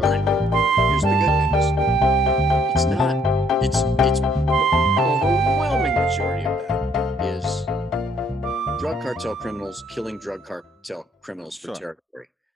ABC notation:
X:1
M:4/4
L:1/16
Q:1/4=122
K:Cmix
V:1 name="Flute"
z4 c'4 a4 g2 g2- | g12 z4 | z4 c'4 a2 g4 f2- | f6 z8 z2 |
z4 d'3- d'/2 a/2 b2 d'4 e'2- | e'12 z4 |]
V:2 name="Upright piano"
[GBdg]2 [GBdg]2 [GBdg]2 [GBde]2 [GBdg]2 [GBdg]2 [GBdg]2 [GBdg]2 | [Gceg]2 [Gceg]2 [Gceg]2 [Gceg]2 [Gcea]2 [Gceg]2 [Gceg]2 [Gceg]2 | [Gceg]2 [Gceg]2 [Gceg]2 [Gcea]2 [Gceg]2 [Gceg]2 [Gceg]2 [Gceg]2 | [Ac_ef]2 [Aceg]2 [Acef]2 [Acef]2 [Acef]2 [Acef]2 [Acef]2 [Acef]2 |
[FBdf]2 [FBdf]2 [FBdf]2 [FBdf]2 [FBdf]2 [FBdf]2 [FBdf]2 [FBdf]2 | [EGce]2 [EGcd]2 [EGce]2 [EGce]2 [EGce]2 [EGce]2 [EGce]2 [EGce]2 |]
V:3 name="Upright piano" clef=bass
G,,6 z8 z2 | C,6 z8 z2 | C,6 z8 z2 | z16 |
B,,6 z8 z2 | C,6 z8 z2 |]
V:4 name="Fingered electric bass" clef=bass
G,,,3 A,,,2 z B,,, D,, G,,2 D,,2 D,,3 B,,, | C,,3 D,,2 z E,, G,, C,2 G,,,2 z C,, A,,, B,,, | C,,3 D,,2 z E,, G,, C,2 G,,,4 C,,2 | F,,,3 G,,,2 z A,,, C,, C,,2 F,,2 G,,,2 A,,,2 |
B,,,3 C,,2 z D,, F,, B,,2 F,,2 D,,3 C,, | C,,3 D,,2 z E,, G,, C,2 G,,,2 A,,,2 B,,,2 |]